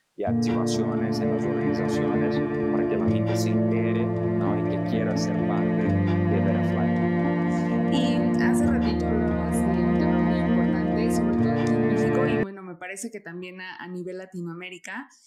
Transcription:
0.27 A#2 D3 A3 F4 D5
0.50 F4
0.74 A3
0.97 F4
1.21 A3
1.44 F4
1.66 D4
1.90 F4
2.13 A3
2.37 D4
2.60 F4
2.82 A3
3.05 A2 F3
3.29 F4
3.53 A3
3.76 F4
4.00 A3
4.23 F4
4.47 D4
4.70 F4
4.92 A3
5.16 D4
5.38 F4
5.62 A3
5.85 G2 A#3 F4 D5
6.08 F4
6.31 A#3
6.55 F4
6.78 A#3
7.02 F4
7.25 D4
7.47 F4
7.71 A#3
7.94 D4
8.17 F4
8.40 A#3
8.62 D#2 F3 D#5
8.86 F4
9.08 A#3
9.31 F4
9.54 A#3
9.77 F4
10.00 D#4
10.23 F4
10.46 A#3
10.68 D#4
10.92 F4
11.15 A#3
11.38 A#2 D3 A3 F4 D5
11.61 F4
11.83 A3
12.05 F4
12.28 A3

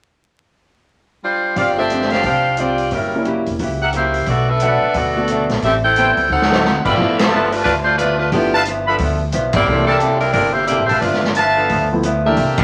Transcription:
1.24 G3 D4 F4 C5
1.56 G1 G2 F3 C4 D4 F4 G4 C5 D5 F5, kick, open hi-hat
1.77 A3 C4 D4 F4 G4 C5 E5
1.90 G2 F3 C4 D4, closed hi-hat
2.01 snare
2.10 D4 G4 C5 F5, snare, open hi-hat
2.23 C2 G2 F3 C4 D4 G4 C5 F5, kick, open hi-hat
2.28 D4
2.57 G2 F3 C4 F4 G4 D5, closed hi-hat
2.61 D4
2.78 open hi-hat
2.91 F#1 F#3 G3 A#3 C#4 E4 A#4, kick, open hi-hat
2.95 E4 G4
3.15 G3 A#3 C#4 E4
3.25 F#3 A#3 E4 G4, closed hi-hat
3.46 E1, open hi-hat
3.59 C#2 F#3 A#3 E4 G4, kick, open hi-hat
3.82 G4 A#4 E5 F#5
3.93 F#3 A#3 E4 G4 C5, closed hi-hat
3.97 E4
4.14 open hi-hat
4.26 B1 B2 F#3 A3 B3 D5, kick, open hi-hat
4.30 D4 F#4 A4
4.50 D4 A4 B4 E5
4.60 B2 F#3 A3 A4 B4 D5 F#5, closed hi-hat
4.64 D4
4.83 muted upright bass stroke
4.94 D2 B2 F#3 A3 B3 F#4 A4 D5, kick, open hi-hat
4.98 D4
5.16 A3 B3 D4 F#4
5.28 B2 F#3 A3 D4, closed hi-hat
5.49 A#1, snare, open hi-hat
5.62 A1 A2 G3 C4 G4 A4 E5, kick, open hi-hat
5.66 E4
5.84 E4 A4 C5 G5
5.96 A2 G3 B3 C4 E4 A4 C5 E5 G5, closed hi-hat
6.17 C#2, open hi-hat
6.30 D2 D3 F#3 C4 D#4 A4 C5 F#5
6.42 snare
6.50 F#3 A3 C4 D#4, snare
6.65 D3 F#3 C4 D#4, snare
6.84 G3 B3 F4 A4 B4 D5 E5 F5 B5, kick, crash
6.98 G1 G2 F3 A3 B3 E4, kick
7.19 F3 B3 D4 A4, snare, ride
7.32 G2 F3 B3 E4 B4 E5 F5 A5
7.52 A3 D4 F4 B4, open hi-hat
7.64 D2 G2 A3 D4 F4 B4, kick, open hi-hat
7.68 F3 B3 E4
7.84 A3 D4 F4 C5
7.97 G2 F3 A3 B3 D4 F4 B4, closed hi-hat
8.02 E4
8.18 A3 D4 F4 B4
8.32 G1 G2 F3 A3 B3 D4 E4 G4, kick, open hi-hat
8.54 B4 E5 F5 A5
8.65 G2 F3 B3, closed hi-hat
8.69 E4
8.86 F3 B3 D4 A4 B4 E5 F5 B5
8.98 D2 G2 F3 B3, kick, open hi-hat
9.03 E4
9.32 B1 G2 F3 B3 E4, closed hi-hat
9.53 A#3 E4 G4 D5, kick, ride
9.66 C2 C3 E3 A3 A#3 D4 E4 A4
9.87 G3 D4 E4 A4 A#4 D5 E5 A5
10.00 C3 A#3 E4 A4, closed hi-hat
10.20 G3 D4 E4 A#4, open hi-hat
10.33 G1 C3 G3 A#3 D4 E4 A#4, kick, open hi-hat
10.38 A4
10.52 A#3 E4 G4 C5
10.66 C3 A#3 E4 G4 D5, closed hi-hat
10.71 A4
10.80 A1
10.86 A#3 E4 G4 C5 E5 F5 A5, open hi-hat
10.90 G#1 B4
10.99 G1 G2 A3 D4 F4 B4, kick, open hi-hat
11.03 F3 B3 E4
11.14 snare
11.24 snare
11.35 G2 F3 B3 E4 B4 E5 F5 A5, closed hi-hat
11.56 F3 B3 D4 A4
11.69 D2 G2 F3 B3 E4, kick, open hi-hat
11.92 F3 A3 B3 E4
12.03 G2 F3 B3 E4, closed hi-hat
12.25 E3 A3 A#3 D4 G4 A#4 E5
12.37 C2 C3 A#3 E4 A4, kick, open hi-hat
12.58 G3 D4 E4 A#4, kick, ride

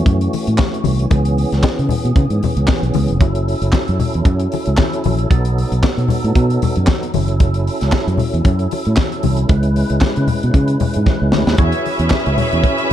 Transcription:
Already playing: E3 A3 C#4 F#4
0.06 F#2, kick, closed hi-hat, muted conga
0.21 closed hi-hat
0.33 open hi-hat, muted conga
0.47 A2, closed hi-hat
0.58 kick, snare, clap, high conga
0.74 closed hi-hat
0.84 C2, open hi-hat, high conga
0.99 closed hi-hat
1.11 C#2 B3 G#4, kick, closed hi-hat, muted conga
1.25 closed hi-hat
1.37 open hi-hat, muted conga
1.52 C#2, snare, closed hi-hat
1.63 kick, snare, clap, high conga
1.79 C#3, closed hi-hat
1.89 open hi-hat, low conga
2.05 B2, closed hi-hat
2.16 C#3, kick, closed hi-hat, muted conga
2.30 G#2, closed hi-hat
2.43 open hi-hat, muted conga, low conga
2.56 C#2, closed hi-hat
2.67 kick, snare, clap, high conga
2.83 B1, closed hi-hat
2.94 C#2, open hi-hat, high conga
3.08 F1, closed hi-hat
3.21 F#1 F#3 E4 A4, kick, closed hi-hat, muted conga
3.35 closed hi-hat
3.48 open hi-hat
3.62 F#1, closed hi-hat
3.72 muted fingered electric bass stroke, kick, snare, clap, high conga
3.88 F#2, closed hi-hat
3.99 open hi-hat, low conga
4.14 E2, closed hi-hat
4.25 F#2, kick, closed hi-hat, muted conga
4.39 closed hi-hat
4.52 open hi-hat, muted conga
4.66 C#2, closed hi-hat
4.77 kick, snare, clap, high conga
4.93 closed hi-hat
5.04 A#1, open hi-hat, high conga
5.19 closed hi-hat
5.30 B1 F#3 B3 D#4 A4, kick, closed hi-hat, muted conga
5.45 closed hi-hat
5.58 open hi-hat, muted conga
5.72 B1, closed hi-hat
5.83 kick, snare, clap, high conga
5.98 B2, closed hi-hat
6.08 open hi-hat, low conga
6.24 A2, closed hi-hat
6.35 B2, kick, closed hi-hat, muted conga
6.50 closed hi-hat
6.62 open hi-hat, muted conga, low conga
6.76 F#2, closed hi-hat
6.87 kick, snare, clap, high conga
7.03 closed hi-hat
7.14 F#1 C#4 E4 A4, open hi-hat, high conga
7.28 closed hi-hat
7.40 kick, closed hi-hat, muted conga
7.54 closed hi-hat
7.67 open hi-hat
7.81 C#2, snare, closed hi-hat
7.92 kick, snare, clap, high conga
8.07 F#2, closed hi-hat
8.18 open hi-hat, low conga
8.34 E2, closed hi-hat
8.44 F#2, kick, closed hi-hat, muted conga
8.59 closed hi-hat
8.71 open hi-hat, muted conga
8.85 A2, closed hi-hat
8.96 kick, snare, clap, high conga
9.12 closed hi-hat
9.23 C2, open hi-hat, high conga
9.37 closed hi-hat
9.48 C#2 G#3 B4, kick, closed hi-hat, muted conga
9.63 closed hi-hat
9.76 open hi-hat, muted conga
9.90 C#2, closed hi-hat
10.01 kick, snare, clap, high conga
10.16 C#3, closed hi-hat
10.27 open hi-hat, low conga
10.43 B2, closed hi-hat
10.54 C#3, kick, closed hi-hat, muted conga
10.68 closed hi-hat
10.80 open hi-hat, muted conga, low conga
10.94 G#2, closed hi-hat
11.06 kick, snare, high conga
11.22 C#2
11.32 D2, snare, high conga
11.47 D#2, snare
11.58 E2 F#3 C#4 E4 G#4 B4 E5, kick, closed hi-hat, muted conga
11.72 closed hi-hat
11.86 open hi-hat, muted conga
11.99 E2, closed hi-hat
12.10 kick, snare, clap, high conga
12.26 C#2, closed hi-hat
12.38 open hi-hat, low conga
12.53 E2, closed hi-hat
12.64 kick, closed hi-hat, muted conga
12.78 closed hi-hat

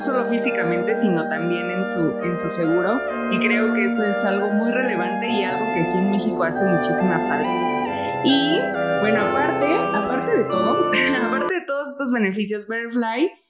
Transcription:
0.00 D#2 G3 A#3 D#5 G5
0.45 G3 A#3 D5 F5
0.89 D#5 G5
1.34 D#2 D5 F5
1.79 G3 A#3
2.20 C5 D#5
2.64 D2 D5 F5
3.08 A#3 C5 D#5
3.52 D5 F5
3.95 D#2 G3 A#3 D5 F5
4.40 G3 A#3 D#5 G5
4.83 F5 G#5
5.24 D2 F5 A5
5.28 B2 B3
5.50 D3
5.72 F3
5.93 G3
6.14 F3
6.37 D3
6.56 B2 D5 G5
6.79 D3
6.99 F3 F5 A5
7.23 G3
7.43 F3 G5 B5
7.66 D3
7.86 E2 G2 C4 F5 A5
8.08 C3
8.29 E3 E5 G5
8.53 G3
8.73 E3 D5 F5
8.96 C3
9.16 G2 F4 A4
9.39 C3
9.62 E3 E4 G4
9.86 G3
10.04 E3 C5 E5
10.30 C3
10.48 F2 A2 D4 A4 D5
10.73 D3
10.93 F3 A4 C5
11.17 A3
11.39 F3 B4 D5

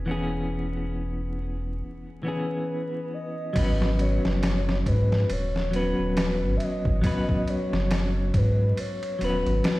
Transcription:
Already playing: E1
0.06 E3 B3 C#4
0.11 G#4
2.23 E3 B3 C#4 B4
2.28 G#4
3.14 D#5
3.53 G#1 F#3 B3 C#4, kick, crash, ride
3.59 B4
3.82 snare
3.99 C#5, ride
4.25 F#1, snare
4.43 snare, ride
4.69 snare
4.86 G#2 B4, kick, ride
5.12 snare
5.30 D#1 C#5, ride
5.56 snare
5.71 F#3 B3 C#4, ride
5.76 B4
5.98 D#1
6.17 snare, ride
6.42 G#1
6.57 E5, ride
6.64 D#5
6.85 G#1, kick
7.02 F#3 B3 C#4, kick, ride
7.07 B4
7.29 kick
7.48 C#5, ride
7.73 F#1, snare
7.91 snare, ride
8.34 G#2 B4, kick, ride
8.77 C#5, ride
9.03 ride
9.19 D#1 F#3 B3 C#4, ride
9.24 B4
9.46 G#1, ride
9.64 snare, ride

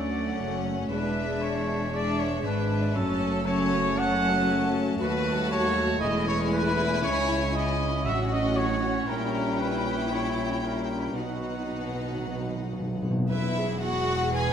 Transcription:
Already playing: D2 F#3 A3 C#4 D5 F#5
0.39 F#1 F#2
0.90 E1 E2 G#3 D4 B4 E5
1.42 C#5
1.92 G#3 D4 D5 E5
2.18 C#5
2.43 G#1 G#2 G#3 D4 B4 E5
2.95 F#1 F#2 F#3 A3 C#4 A4 A5
3.46 F#3 C#4 C#5 A5
3.97 F#3 C#4 F#5 A5
4.99 D#2 F#3 F#4 B4 A5
5.49 C#5
6.00 E1 E2 G#3 E4 D#5 G#5
6.26 C#5
6.52 B4
7.03 C#2 G#3 C#4 C#5
7.54 D#5
8.05 A1 A2 F#3 C#4 F#4 E5 F#5
8.31 D#5
8.56 C#5
9.07 A#1 A#2 G3 C#4 E4 A#4 G5
9.59 B4
10.10 G3 C#4 C#5
10.63 G3 C#4 A#4
11.17 B1 B2 F#3 B3 D#4 F#4 F#5
11.25 B2
11.33 B2
11.41 B2
11.56 B2
11.72 B2
11.79 B2
11.87 B2
11.94 B2
12.02 B2
12.11 B2
12.18 B2
12.26 B2
12.33 B2
12.41 B2
12.48 B2
12.56 B2
12.64 B2
12.72 B2
12.80 B2
12.87 B2
12.95 B2
13.02 B2
13.11 B2
13.18 B2
13.30 E1 E2 E4 B4 E5
13.58 G#4
13.82 F#4 F#5
14.35 G#4 B4 G#5

